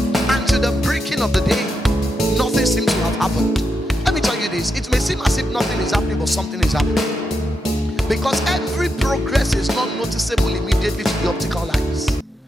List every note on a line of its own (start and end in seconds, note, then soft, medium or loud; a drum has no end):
0.00 0.49 G#3 medium
0.00 0.51 B3 medium
0.00 0.49 E4 medium
0.00 0.49 G#4 medium
0.00 0.51 B4 loud
0.00 0.34 C#5 loud
0.00 0.51 D5 medium
0.15 0.39 B1 loud
0.15 snare loud
0.15 tambourine medium
0.32 closed hi-hat medium
0.49 0.98 C#2 loud
0.49 1.17 G#3 medium
0.49 1.17 C#4 medium
0.49 1.17 E4 medium
0.49 1.17 G#4 medium
0.49 1.18 C#5 loud
0.49 kick loud
0.49 closed hi-hat medium
0.66 closed hi-hat soft
0.83 closed hi-hat medium
1.00 closed hi-hat soft
1.17 1.54 C#2 loud
1.17 closed hi-hat medium
1.34 1.65 G#3 medium
1.34 1.66 C#4 medium
1.34 1.66 E4 medium
1.34 1.66 G#4 medium
1.34 1.66 C#5 medium
1.34 kick loud
1.34 closed hi-hat medium
1.51 snare loud
1.51 tambourine medium
1.68 closed hi-hat medium
1.85 2.10 C#2 loud
1.85 2.19 G#3 medium
1.85 2.18 C#4 medium
1.85 2.18 E4 medium
1.85 2.19 G#4 medium
1.85 2.20 B4 medium
1.85 kick loud
1.85 closed hi-hat medium
2.02 closed hi-hat soft
2.19 2.44 A1 loud
2.19 2.47 A3 medium
2.19 2.47 C#4 medium
2.19 2.47 E4 medium
2.19 2.47 G#4 medium
2.19 2.47 A4 loud
2.19 closed hi-hat loud
2.36 closed hi-hat medium
2.53 2.78 A1 loud
2.53 3.06 A3 medium
2.53 3.06 C#4 medium
2.53 3.06 E4 medium
2.53 3.06 G#4 medium
2.53 3.06 B4 medium
2.53 closed hi-hat medium
2.71 closed hi-hat medium
2.88 3.12 A1 loud
2.88 snare loud
2.88 tambourine medium
3.05 closed hi-hat medium
3.22 3.46 A1 medium
3.22 open hi-hat medium
3.38 3.49 A3 medium
3.38 3.49 C#4 medium
3.38 3.49 E4 medium
3.38 3.50 G#4 medium
3.38 3.50 A4 loud
3.38 closed hi-hat soft
3.55 3.81 A1 loud
3.55 3.87 C#4 medium
3.55 3.87 E4 medium
3.55 3.88 F#4 medium
3.55 3.88 A4 medium
3.55 kick loud
3.55 closed hi-hat medium
3.90 4.27 A1 loud
3.90 kick medium
3.90 closed hi-hat medium
4.07 4.59 C#4 medium
4.07 4.60 E4 medium
4.07 4.60 F#4 medium
4.07 4.60 G#4 medium
4.07 kick medium
4.24 snare loud
4.24 closed hi-hat medium
4.58 4.83 A1 loud
4.58 closed hi-hat medium
4.92 5.17 A1 loud
4.92 5.13 C#4 medium
4.92 5.13 E4 medium
4.92 5.14 F#4 medium
4.92 5.14 G#4 medium
4.92 kick medium
4.92 closed hi-hat loud
5.26 5.51 A1 loud
5.26 5.58 C#4 medium
5.26 5.58 E4 medium
5.26 5.58 F#4 medium
5.26 5.58 A4 medium
5.26 kick medium
5.26 closed hi-hat medium
5.60 5.85 A1 loud
5.60 snare loud
5.60 closed hi-hat medium
5.77 5.94 C#4 medium
5.77 5.95 E4 medium
5.77 5.95 F#4 medium
5.77 5.94 A4 medium
5.94 6.44 D2 loud
5.94 6.63 A3 medium
5.94 6.63 D4 medium
5.94 6.63 F4 medium
5.94 6.63 A4 medium
5.94 kick loud
5.94 closed hi-hat medium
6.29 closed hi-hat medium
6.63 7.00 D2 loud
6.63 kick medium
6.63 closed hi-hat medium
6.79 7.32 A3 medium
6.79 7.32 D4 medium
6.79 7.32 F4 medium
6.79 6.87 G#4 medium
6.79 kick medium
6.87 7.36 A4 medium
6.97 snare loud
6.97 closed hi-hat medium
7.31 7.55 D2 loud
7.31 closed hi-hat medium
7.65 7.90 D2 loud
7.65 7.86 A3 medium
7.65 7.86 D4 medium
7.65 7.86 F4 medium
7.65 7.86 G#4 medium
7.65 closed hi-hat loud
7.99 8.24 D2 medium
7.99 8.30 A3 medium
7.99 8.31 D4 medium
7.99 8.31 F4 medium
7.99 8.31 A4 medium
7.99 kick medium
7.99 closed hi-hat medium
8.16 closed hi-hat medium
8.33 8.58 D2 medium
8.33 snare loud
8.33 closed hi-hat medium
8.50 8.81 A3 medium
8.50 8.82 D4 medium
8.50 8.82 F4 medium
8.50 8.82 A4 medium
8.67 8.92 D2 medium
8.67 closed hi-hat medium
8.84 closed hi-hat soft
9.01 9.26 A1 loud
9.01 9.33 C#4 medium
9.01 9.33 E4 medium
9.01 9.33 F#4 medium
9.01 9.33 A4 medium
9.01 kick loud
9.01 closed hi-hat medium
9.35 9.72 A1 loud
9.35 kick medium
9.35 closed hi-hat medium
9.52 10.05 C#4 medium
9.52 10.05 E4 medium
9.52 10.05 F#4 medium
9.52 10.05 A4 medium
9.52 kick medium
9.69 snare loud
9.69 closed hi-hat medium
10.04 10.28 A1 loud
10.04 closed hi-hat medium
10.37 10.62 A1 loud
10.37 10.58 C#4 medium
10.37 10.59 E4 medium
10.37 10.59 F#4 medium
10.37 10.59 A4 medium
10.37 kick medium
10.37 closed hi-hat loud
10.71 10.96 A1 medium
10.71 11.03 C#4 medium
10.71 11.03 E4 medium
10.71 11.03 F#4 medium
10.71 11.04 A4 medium
10.71 kick medium
10.71 closed hi-hat medium
10.89 closed hi-hat medium
11.06 11.31 A1 loud
11.06 snare loud
11.06 closed hi-hat medium
11.22 11.54 C#4 medium
11.22 11.54 E4 medium
11.22 11.55 F#4 medium
11.22 11.55 A4 medium
11.40 11.65 A1 loud
11.40 closed hi-hat medium
11.57 closed hi-hat soft
11.73 11.99 D2 loud
11.73 12.05 D4 medium
11.73 12.05 E4 medium
11.73 12.06 F#4 medium
11.73 12.06 A4 medium
11.73 kick loud
11.73 closed hi-hat medium
12.08 12.21 D2 loud
12.08 kick medium
12.08 closed hi-hat medium